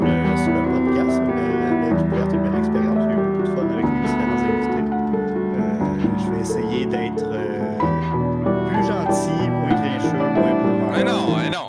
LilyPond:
<<
  \new Staff \with { instrumentName = "Felt piano" } { \time 3/4 \key e \minor \tempo 4 = 95 << { r2. | r2. | r2. | r2. |
b''4. a''8 g''4 | fis''8. d''16 e''4. r8 | } \\ { \tuplet 3/2 { e,8 g8 e'8 fis'8 g'8 e''8 g'8 fis'8 e'8 } | \tuplet 3/2 { e,8 g8 e'8 fis'8 g'8 e''8 g'8 fis'8 e'8 } | \tuplet 3/2 { d,8 a8 fis'8 a'8 fis'8 fis''8 a'8 fis'8 a8 } | \tuplet 3/2 { d,8 a,8 fis'8 a'8 fis'8 fis''8 a'8 fis'8 a8 } |
e,8 b,8 <g e' d''>8 g8 <g e' d''>8 b,8 | a,8 e8 <g e' c''>8 g8 <g e' c''>8 e8 | } >> }
  \new Staff \with { instrumentName = "Cello" } { \time 3/4 \key e \minor b4 c'4 b4 | g4 a4 g4 | b4. a8 g4 | g4 fis4. r8 |
g'8 d'8 fis'8 e'8 d'8 e'8 | d'2 c'8 d'8 | }
>>